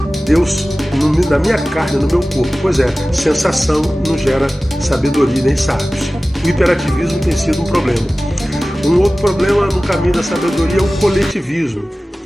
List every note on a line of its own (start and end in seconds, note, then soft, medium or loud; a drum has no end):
0.00 0.33 D2 medium
0.05 0.35 G3 medium
0.14 closed hi-hat medium
0.14 tambourine medium
0.27 kick loud
0.27 closed hi-hat medium
0.27 tambourine soft
0.36 0.66 G1 loud
0.36 0.78 G3 medium
0.36 kick loud
0.36 closed hi-hat medium
0.36 tambourine soft
0.58 closed hi-hat medium
0.58 tambourine medium
0.70 1.09 G1 medium
0.70 tambourine soft
0.79 0.89 G3 medium
0.79 snare loud
0.79 closed hi-hat medium
0.79 tambourine soft
0.92 0.96 A#3 loud
0.92 snare soft
1.01 closed hi-hat medium
1.01 tambourine medium
1.13 1.41 G1 medium
1.13 kick medium
1.13 tambourine soft
1.23 1.34 D4 medium
1.23 closed hi-hat medium
1.23 tambourine soft
1.35 1.42 F3 medium
1.35 kick loud
1.44 2.07 D2 medium
1.44 1.50 A#3 medium
1.44 closed hi-hat medium
1.44 tambourine medium
1.57 1.65 D4 loud
1.57 tambourine soft
1.66 1.78 G4 loud
1.66 snare loud
1.66 closed hi-hat medium
1.79 2.09 G3 medium
1.79 snare soft
1.88 closed hi-hat medium
1.88 tambourine medium
2.00 kick medium
2.00 tambourine soft
2.10 2.40 G1 loud
2.10 2.52 G3 medium
2.10 kick loud
2.10 closed hi-hat medium
2.10 tambourine soft
2.22 closed hi-hat soft
2.22 tambourine soft
2.31 closed hi-hat medium
2.31 tambourine medium
2.44 2.83 G1 medium
2.44 snare soft
2.44 tambourine soft
2.53 2.62 G3 medium
2.53 snare loud
2.53 closed hi-hat medium
2.53 tambourine soft
2.66 2.70 A#3 loud
2.75 kick loud
2.75 closed hi-hat medium
2.75 tambourine medium
2.87 3.15 G1 medium
2.87 snare soft
2.87 tambourine soft
2.96 3.08 D4 medium
2.96 closed hi-hat medium
2.96 tambourine soft
3.09 3.16 F3 medium
3.09 kick loud
3.18 3.80 D2 medium
3.18 3.24 G3 medium
3.18 snare loud
3.18 closed hi-hat medium
3.18 tambourine medium
3.31 3.38 G3 medium
3.31 snare soft
3.31 tambourine soft
3.40 3.52 G3 medium
3.40 closed hi-hat medium
3.40 tambourine soft
3.53 3.61 C4 medium
3.53 closed hi-hat soft
3.62 kick medium
3.62 closed hi-hat medium
3.62 tambourine medium
3.74 closed hi-hat soft
3.74 tambourine soft
3.83 4.14 G1 loud
3.83 4.26 G3 medium
3.83 kick loud
3.83 closed hi-hat medium
3.83 tambourine soft
4.05 closed hi-hat medium
4.05 tambourine medium
4.18 4.57 G1 medium
4.18 tambourine soft
4.27 4.36 G3 medium
4.27 snare loud
4.27 closed hi-hat medium
4.27 tambourine soft
4.40 4.44 A#3 loud
4.40 snare soft
4.49 closed hi-hat medium
4.49 tambourine medium
4.61 4.89 G1 medium
4.61 kick medium
4.61 tambourine soft
4.71 4.82 D4 medium
4.71 closed hi-hat medium
4.71 tambourine soft
4.83 4.90 F3 medium
4.83 kick loud
4.92 5.54 D2 medium
4.92 4.98 A#3 medium
4.92 closed hi-hat medium
4.92 tambourine medium
5.05 5.13 D4 medium
5.05 tambourine soft
5.14 5.26 G4 medium
5.14 snare loud
5.14 closed hi-hat medium
5.14 tambourine soft
5.27 5.57 G3 medium
5.27 snare soft
5.36 closed hi-hat medium
5.36 tambourine medium
5.48 kick medium
5.48 tambourine soft
5.58 5.88 G1 medium
5.58 6.00 G3 medium
5.58 kick loud
5.58 closed hi-hat medium
5.58 tambourine soft
5.70 closed hi-hat soft
5.79 closed hi-hat medium
5.79 tambourine medium
5.92 6.31 G1 medium
5.92 snare medium
5.92 tambourine soft
6.01 6.10 G3 medium
6.01 snare loud
6.01 closed hi-hat medium
6.01 tambourine soft
6.14 6.18 A#3 loud
6.23 kick loud
6.23 closed hi-hat medium
6.23 tambourine medium
6.35 6.63 G1 medium
6.35 snare medium
6.35 tambourine soft
6.44 6.56 D4 medium
6.44 closed hi-hat medium
6.44 tambourine soft
6.57 6.64 F3 medium
6.57 kick loud
6.66 7.28 D2 medium
6.66 6.72 A#3 medium
6.66 snare loud
6.66 closed hi-hat medium
6.66 tambourine medium
6.79 6.87 D4 medium
6.79 snare soft
6.79 tambourine soft
6.88 7.00 G4 loud
6.88 kick loud
6.88 closed hi-hat medium
6.88 tambourine soft
7.01 7.31 G3 medium
7.10 closed hi-hat medium
7.10 tambourine medium
7.22 kick loud
7.22 closed hi-hat medium
7.22 tambourine soft
7.31 7.62 G1 loud
7.31 7.74 G3 medium
7.31 kick loud
7.31 closed hi-hat medium
7.31 tambourine soft
7.31 riser medium
7.53 closed hi-hat medium
7.53 tambourine medium
7.65 8.05 G1 medium
7.65 tambourine soft
7.75 7.84 G3 medium
7.75 snare loud
7.75 closed hi-hat medium
7.75 tambourine soft
7.87 7.91 A#3 loud
7.87 snare soft
7.96 closed hi-hat medium
7.96 tambourine medium
8.09 8.37 G1 medium
8.09 kick medium
8.09 tambourine soft
8.18 8.30 D4 medium
8.18 closed hi-hat medium
8.18 tambourine soft
8.31 8.38 F3 medium
8.31 kick medium
8.40 9.02 D2 medium
8.40 8.46 A#3 medium
8.40 closed hi-hat medium
8.40 tambourine medium
8.52 8.61 D4 loud
8.52 tambourine soft
8.61 8.74 G4 loud
8.61 snare loud
8.61 closed hi-hat medium
8.61 tambourine soft
8.74 9.05 G3 medium
8.74 snare soft
8.83 closed hi-hat medium
8.83 tambourine medium
8.96 kick medium
8.96 tambourine soft
9.05 9.35 G1 loud
9.05 9.48 G3 medium
9.05 kick loud
9.05 closed hi-hat medium
9.05 tambourine soft
9.18 closed hi-hat soft
9.18 tambourine soft
9.27 closed hi-hat medium
9.27 tambourine medium
9.39 9.79 G1 medium
9.39 snare medium
9.39 tambourine soft
9.49 9.58 G3 medium
9.49 snare loud
9.49 closed hi-hat medium
9.49 tambourine soft
9.61 9.65 A#3 loud
9.70 kick loud
9.70 closed hi-hat medium
9.70 tambourine medium
9.83 10.11 G1 medium
9.83 snare medium
9.83 tambourine soft
9.92 10.04 D4 medium
9.92 closed hi-hat medium
9.92 tambourine soft
10.05 10.12 F3 medium
10.05 kick loud
10.14 10.20 A#3 medium
10.14 snare loud
10.14 closed hi-hat medium
10.14 tambourine medium
10.26 10.35 D4 loud
10.26 snare soft
10.26 tambourine soft
10.36 10.48 G4 loud
10.36 snare medium
10.36 closed hi-hat medium
10.36 tambourine soft
10.42 snare medium
10.42 closed hi-hat medium
10.48 10.79 G3 medium
10.48 snare medium
10.48 closed hi-hat medium
10.53 snare medium
10.53 closed hi-hat medium
10.57 kick loud
10.57 closed hi-hat medium
10.57 tambourine medium
10.70 10.77 A#1 medium
10.70 closed hi-hat soft
10.70 tambourine soft
10.79 11.09 G1 loud
10.79 11.22 G3 medium
10.79 kick loud
10.79 closed hi-hat medium
10.79 crash loud
10.79 tambourine soft
11.01 closed hi-hat medium
11.01 ride medium
11.01 tambourine medium
11.13 11.31 G1 medium
11.13 tambourine soft
11.23 11.31 G3 medium
11.23 snare loud
11.23 clap loud
11.23 closed hi-hat medium
11.23 tambourine soft